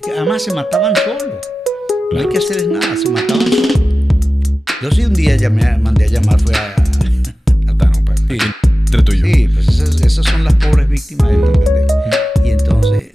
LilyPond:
<<
  \new Staff \with { instrumentName = "Synth keys" } { \time 4/4 \key cis \minor \tempo 4 = 129 gis'8 b'8 cis''8 dis''8 cis''4. b'8 | gis'8. fis'16 gis'8. e'8. fis'4 gis'8 | r1 | r1 |
r1 | r1 | gis'8 b'8 cis''8 dis''8 cis''4. b'8 | }
  \new Staff \with { instrumentName = "808-style bass" } { \clef bass \time 4/4 \key cis \minor r1 | r1 | cis,8. cis,4 r8. cis,8. gis,8. | cis,8. cis,8 gis,16 cis,8 r8 cis,8 b,,8 r8 |
gis,,8. gis,,4 r8. gis,,8. gis,,8 gis,16 | gis,,8. dis,8. gis,,4 gis,,8 gis,,8 r8 | cis,8. cis,4 r8. cis,8. gis,8. | }
  \new DrumStaff \with { instrumentName = "Drums" } \drummode { \time 4/4 hh4 hh8 hh8 <hc hh>8 hh8 hh8 hh8 | hh4 hh32 hh32 hh32 hh32 hh8 <hc hh>8 hh16 hc16 <hh sn>32 sn32 sn32 sn32 <hho sn>32 sn32 sn32 sn32 | <hh bd>8. bd16 hh8 hh8 <hc hh>8 <hh bd>8 hh16 bd16 hh8 | <hh bd>8. bd16 \tuplet 3/2 { hh16 hh16 hh16 <hh bd>16 hh16 hh16 <hc hh>16 r16 r16 <hh bd>16 hh16 hh16 } <hh bd>8 hh8 |
<hh bd>8. bd16 hh8 hh8 <hc hh>8 <hh bd>8 hh16 bd16 hh8 | <hh bd>8. bd16 hh32 hh32 hh32 hh32 <hh bd>8 <hc hh>8 <hh bd>16 hc16 <hh bd>8 hho8 | <hh bd>8. bd16 hh8 hh8 <hc hh>8 <hh bd>8 hh16 bd16 hh8 | }
>>